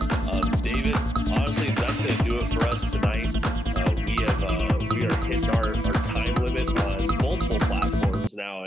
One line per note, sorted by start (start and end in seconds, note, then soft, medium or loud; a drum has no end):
0.00 0.07 A1 medium
0.00 2.21 A3 medium
0.00 0.05 A3 medium
0.00 2.22 D4 medium
0.00 closed hi-hat medium
0.00 high woodblock soft
0.11 0.21 A#3 loud
0.11 kick loud
0.11 clap loud
0.11 closed hi-hat medium
0.22 0.28 A1 medium
0.22 0.28 A#3 medium
0.32 0.38 A1 loud
0.32 0.39 A#3 medium
0.32 open hi-hat loud
0.43 0.49 A1 medium
0.43 0.52 A#3 loud
0.43 closed hi-hat medium
0.43 high woodblock medium
0.53 0.60 A3 medium
0.53 kick loud
0.53 closed hi-hat medium
0.63 0.70 A1 medium
0.63 0.73 A3 medium
0.74 0.80 A1 loud
0.74 0.80 A#3 medium
0.74 open hi-hat loud
0.74 high woodblock soft
0.84 0.90 A1 medium
0.84 0.91 A3 loud
0.84 closed hi-hat medium
0.95 1.05 A#3 loud
0.95 kick loud
0.95 clap loud
0.95 closed hi-hat medium
1.05 1.11 A#1 medium
1.05 1.12 A#3 medium
1.15 1.22 A#1 loud
1.15 1.22 A#3 medium
1.15 open hi-hat loud
1.15 high woodblock medium
1.26 1.32 A#1 medium
1.26 1.38 A3 medium
1.26 closed hi-hat medium
1.36 1.43 A#3 medium
1.36 kick loud
1.36 closed hi-hat medium
1.36 reverse cymbal medium
1.47 1.53 A2 medium
1.47 1.57 A3 medium
1.47 open hi-hat medium
1.47 high woodblock soft
1.57 1.63 A2 loud
1.57 1.61 A#3 loud
1.57 snare medium
1.57 open hi-hat loud
1.68 1.74 A2 medium
1.68 1.74 G3 medium
1.68 closed hi-hat medium
1.78 1.85 A3 medium
1.78 kick loud
1.78 snare medium
1.78 clap loud
1.78 closed hi-hat medium
1.88 1.95 A2 medium
1.88 1.92 A3 medium
1.88 snare medium
1.88 high woodblock medium
1.99 2.05 A2 loud
1.99 2.05 G3 medium
1.99 open hi-hat loud
2.09 2.15 A2 medium
2.09 2.19 A3 medium
2.09 snare medium
2.09 closed hi-hat medium
2.20 8.27 E3 medium
2.20 2.26 A3 medium
2.20 8.27 E4 medium
2.20 kick loud
2.20 closed hi-hat medium
2.30 2.36 A1 medium
2.30 2.40 A3 medium
2.30 high woodblock soft
2.40 2.47 A1 loud
2.40 2.47 A#3 medium
2.40 open hi-hat loud
2.51 2.57 A1 medium
2.51 2.58 A3 loud
2.51 closed hi-hat medium
2.61 2.71 A#3 loud
2.61 kick loud
2.61 clap loud
2.61 closed hi-hat medium
2.72 2.78 A2 medium
2.72 2.78 A#3 medium
2.72 high woodblock medium
2.82 2.88 A#1 loud
2.82 2.89 A#3 medium
2.82 open hi-hat loud
2.93 2.99 A#1 medium
2.93 3.04 A3 medium
2.93 closed hi-hat medium
3.03 3.10 A#3 medium
3.03 kick loud
3.03 closed hi-hat medium
3.03 high woodblock soft
3.13 3.20 A1 medium
3.13 3.23 A3 medium
3.24 3.30 A1 loud
3.24 3.30 A3 medium
3.24 open hi-hat loud
3.34 3.40 A1 medium
3.34 3.38 A3 medium
3.34 closed hi-hat medium
3.45 3.55 A#3 loud
3.45 kick loud
3.45 clap loud
3.45 closed hi-hat medium
3.45 high woodblock medium
3.55 3.61 A1 medium
3.55 3.62 A#3 medium
3.65 3.72 A1 loud
3.65 3.72 A#3 medium
3.65 open hi-hat loud
3.76 3.82 A1 loud
3.76 3.86 A#3 loud
3.76 closed hi-hat medium
3.76 high woodblock soft
3.86 kick loud
3.86 closed hi-hat medium
3.97 4.03 A1 medium
3.97 4.07 A3 medium
4.07 4.13 A1 loud
4.07 4.14 A#3 medium
4.07 open hi-hat loud
4.18 4.24 A1 medium
4.18 4.24 A3 loud
4.18 closed hi-hat medium
4.18 high woodblock medium
4.28 4.38 A#3 loud
4.28 kick loud
4.28 clap loud
4.28 closed hi-hat medium
4.38 4.45 A#1 medium
4.38 4.45 A#3 medium
4.49 4.55 A#1 loud
4.49 4.55 A#3 medium
4.49 open hi-hat loud
4.49 high woodblock soft
4.59 4.65 A#1 medium
4.59 4.71 A3 medium
4.59 closed hi-hat medium
4.70 4.76 A#3 medium
4.70 kick loud
4.70 closed hi-hat medium
4.80 4.86 A2 medium
4.80 4.90 A3 medium
4.80 open hi-hat medium
4.90 4.97 A2 loud
4.90 4.97 A3 medium
4.90 open hi-hat loud
4.90 high woodblock medium
5.01 5.07 A2 medium
5.01 5.05 A3 medium
5.01 closed hi-hat medium
5.11 5.21 A#3 loud
5.11 kick loud
5.11 clap loud
5.11 closed hi-hat medium
5.22 5.28 A1 medium
5.22 5.28 A#3 medium
5.22 high woodblock soft
5.32 5.38 A1 loud
5.32 5.39 A#3 medium
5.32 open hi-hat loud
5.43 5.49 A1 loud
5.43 5.52 A#3 loud
5.43 closed hi-hat medium
5.53 kick loud
5.53 closed hi-hat medium
5.63 5.70 A1 medium
5.63 5.73 A3 medium
5.63 high woodblock medium
5.74 5.80 A1 loud
5.74 5.80 A#3 medium
5.74 open hi-hat loud
5.84 5.90 A1 medium
5.84 5.91 A3 loud
5.84 closed hi-hat medium
5.95 6.05 A#3 loud
5.95 kick loud
5.95 clap loud
5.95 closed hi-hat medium
5.95 high woodblock soft
6.05 6.11 A2 medium
6.05 6.12 A#3 medium
6.15 6.22 A#1 loud
6.15 6.22 A#3 medium
6.15 open hi-hat loud
6.26 6.32 A#1 medium
6.26 6.38 A3 medium
6.26 closed hi-hat medium
6.36 6.43 A#3 medium
6.36 kick loud
6.36 closed hi-hat medium
6.36 high woodblock medium
6.47 6.53 A1 medium
6.47 6.57 A3 medium
6.57 6.63 A1 loud
6.57 6.64 A3 medium
6.57 open hi-hat loud
6.68 6.74 A1 medium
6.68 6.72 A3 medium
6.68 closed hi-hat medium
6.68 high woodblock soft
6.78 6.88 A#3 loud
6.78 kick loud
6.78 clap loud
6.78 closed hi-hat medium
6.88 6.95 A1 medium
6.88 6.95 A#3 medium
6.99 7.05 A1 loud
6.99 7.05 A#3 medium
6.99 open hi-hat loud
7.09 7.15 A1 medium
7.09 7.19 A#3 loud
7.09 closed hi-hat medium
7.09 high woodblock medium
7.20 kick loud
7.20 closed hi-hat medium
7.30 7.36 A1 medium
7.30 7.40 A3 medium
7.40 7.47 A1 loud
7.40 7.47 A#3 medium
7.40 open hi-hat loud
7.40 high woodblock soft
7.51 7.57 A1 medium
7.51 7.58 A3 loud
7.51 closed hi-hat medium
7.61 7.71 A#3 loud
7.61 kick loud
7.61 clap loud
7.61 closed hi-hat medium
7.72 7.78 A#1 medium
7.72 7.78 A#3 medium
7.82 7.88 A#1 loud
7.82 7.89 A#3 medium
7.82 open hi-hat loud
7.82 high woodblock medium
7.93 7.99 A#1 medium
7.93 8.04 A3 medium
7.93 closed hi-hat medium
8.03 8.10 A#3 medium
8.03 kick loud
8.03 closed hi-hat medium
8.13 8.20 A2 medium
8.13 8.23 A3 medium
8.13 open hi-hat medium
8.13 high woodblock soft
8.24 8.27 A2 loud
8.24 8.27 A3 medium
8.24 open hi-hat loud